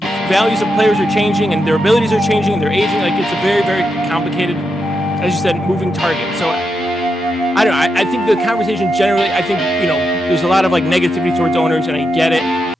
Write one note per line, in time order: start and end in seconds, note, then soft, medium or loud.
0.02 2.78 G2 medium
0.02 2.79 D3 medium
0.02 2.79 G3 medium
0.02 2.80 A#3 medium
0.02 2.80 D4 medium
0.02 2.80 A#4 medium
0.02 0.58 G5 loud
0.58 0.73 G#5 loud
0.73 0.89 G5 loud
0.89 1.04 G#5 loud
1.04 1.58 G5 loud
1.61 2.02 A#5 medium
2.01 2.40 G5 loud
2.41 3.22 G5 medium
2.81 3.19 G2 medium
2.81 3.20 D3 medium
2.81 3.19 G3 medium
2.81 3.19 A#3 medium
2.81 3.19 D4 medium
2.81 3.18 A#4 medium
3.20 5.97 G2 medium
3.20 5.97 D3 medium
3.20 5.97 G3 medium
3.20 5.98 A#3 medium
3.20 5.98 D4 medium
3.20 5.98 A#4 medium
3.20 4.53 F5 medium
4.80 5.96 G5 medium
5.99 6.38 G2 medium
5.99 6.38 D3 medium
5.99 6.38 G3 medium
5.99 6.38 A#3 medium
5.99 6.37 D4 medium
5.99 6.37 A#4 medium
6.39 9.16 F3 medium
6.39 9.16 C4 medium
6.39 9.17 F4 medium
6.39 9.16 A4 medium
6.39 8.00 F5 loud
7.98 8.39 A5 medium
8.38 8.76 F5 loud
8.77 9.58 F5 loud
9.18 9.57 F3 medium
9.18 9.57 C4 medium
9.18 9.56 F4 medium
9.18 9.56 A4 medium
9.57 12.36 F3 medium
9.57 12.36 C4 medium
9.57 12.37 F4 medium
9.57 10.90 D#5 loud
9.62 12.37 A4 medium
11.16 11.93 F5 medium
11.97 12.38 F5 medium
12.36 12.74 C4 medium
12.36 12.74 F4 medium
12.36 12.74 A4 medium
12.36 12.74 A5 medium
12.41 12.74 F3 medium